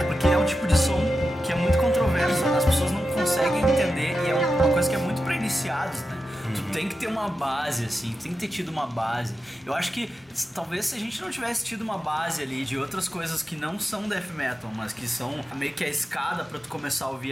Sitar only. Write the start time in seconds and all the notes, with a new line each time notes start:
Already playing: F4
0.11 C5
0.23 D4
0.36 C5
0.49 C5
0.69 D4
0.74 C4
0.86 C5
0.99 C5
1.11 C5
1.21 C5
1.47 C5
1.58 C5
1.72 C5
1.96 C5
2.08 C5
2.19 F4
2.33 C5
2.44 D4
2.56 C5
2.67 C4
2.80 C5
2.93 C5
3.04 C5
3.17 F4
3.30 C5
3.41 D4
3.54 C5
3.67 C4
3.78 C5
3.90 C5
4.02 C5
4.14 F4
4.27 C5
4.39 D4
4.51 C5
4.63 C#4
4.84 C4